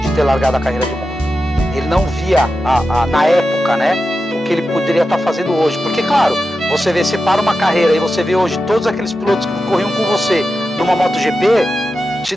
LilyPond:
<<
  \new Staff \with { instrumentName = "Violin" } { \time 4/4 \key d \lydian \tempo 4 = 78 gis'8 fis'2. b'8 | cis''4 e''8 b'8 cis''8 cis''8 d''4 | d''8 e''16 d''2~ d''8. r8 | d''2 fis''4 gis''8 fis''8 | }
  \new Staff \with { instrumentName = "Grand piano" } { \time 4/4 \key d \lydian <a e' fis' d''>4 <a e' fis' d''>4 <a e' fis' e''>4 <a e' fis' bis' cis''>4 | <a cis' e' fis' cis''>4 <a cis' e' fis' e''>4 <a cis' e' fis' cis''>4 <cis a e' fis' e''>8 <a d' e' fis'>8~ | <a d' e' fis'>4 <a d' fis'>4 <a d' a'>4 <a d' fis'>4 | <a b cis' d' fis' b'>4 <a b d' fis' b'>4 <a b d' fis' gis'>4 <a b d' fis' b'>4 | }
  \new Staff \with { instrumentName = "Grand piano" } { \clef bass \time 4/4 \key d \lydian d4. r2 r8 | r1 | r1 | b,4. r2 r8 | }
  \new Staff \with { instrumentName = "Analog synth pad" } { \time 4/4 \key d \lydian << { fis'1 | fis'1~ | fis'1~ | fis'1 | } \\ { <e a d'>1 | <cis a e'>2.~ <cis a e'>8 <fis, d fis a>8~ | <fis, d fis a>1 | <d a b>1 | } >> }
  \new Staff \with { instrumentName = "Steel-string acoustic guitar" } { \time 4/4 \key d \lydian <d e a e' fis'>2 <d e a e' fis'>2 | r1 | r1 | r1 | }
  \new Staff \with { instrumentName = "Fingered electric bass" } { \clef bass \time 4/4 \key d \lydian d,4. d,4 d,4 e,,8 | r1 | r1 | r1 | }
  \new DrumStaff \with { instrumentName = "Drums" } \drummode { \time 4/4 hh8 hh16 hh16 <hh ss>8 hh8 <hh bd>8 <hh bd>8 <hh ss>8 hh16 hh16 | r4 r4 r4 r4 | r4 r4 r4 r4 | r4 r4 r4 r4 | }
>>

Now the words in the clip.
de ter largado a carreira de moto. Ele não via, a, a na época, né, o que ele poderia estar tá fazendo hoje. Porque, claro, você vê, você para uma carreira e você vê hoje todos aqueles pilotos que corriam com você numa MotoGP, te